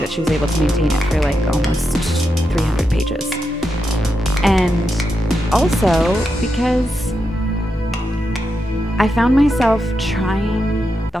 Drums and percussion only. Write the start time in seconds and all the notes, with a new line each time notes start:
0.06 closed hi-hat
0.27 snare, closed hi-hat
0.48 closed hi-hat
0.52 closed hi-hat
0.55 closed hi-hat
0.69 closed hi-hat
0.90 open hi-hat
1.01 finger snap
1.11 kick, closed hi-hat
1.22 finger snap, closed hi-hat
1.32 closed hi-hat
1.53 closed hi-hat
1.64 finger snap
1.74 closed hi-hat
1.95 snare, closed hi-hat
2.16 closed hi-hat
2.20 closed hi-hat
2.23 closed hi-hat
2.37 closed hi-hat
2.58 open hi-hat
2.79 kick, closed hi-hat
2.90 closed hi-hat
3.00 closed hi-hat
3.21 closed hi-hat
3.32 finger snap
3.42 closed hi-hat
3.63 snare, closed hi-hat
3.84 closed hi-hat
3.88 closed hi-hat
3.91 closed hi-hat
4.05 closed hi-hat
4.26 open hi-hat
4.37 finger snap
4.47 kick, closed hi-hat
4.58 finger snap, closed hi-hat
4.68 closed hi-hat
4.89 closed hi-hat
5.00 finger snap
5.10 closed hi-hat
5.31 snare, closed hi-hat
5.52 closed hi-hat
5.55 closed hi-hat
5.59 closed hi-hat
5.63 snare
5.73 snare, closed hi-hat
5.84 kick, snare
5.94 open hi-hat
6.01 snare
6.15 crash
6.26 finger snap
7.94 finger snap
8.36 finger snap
9.61 finger snap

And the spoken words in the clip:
that she was able to maintain it for like almost 300 pages. And also because I found myself trying the